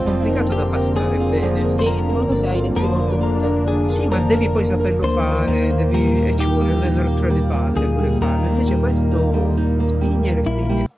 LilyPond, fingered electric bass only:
\new Staff \with { instrumentName = "Fingered electric bass" } { \clef bass \time 6/8 \key bes \mixolydian \tempo 4. = 44 f,,2~ f,,8 g,,8 | f,,2~ f,,8 d,8 | ees,2~ ees,8 d,8 | ees,2~ ees,8 bes,,8 | }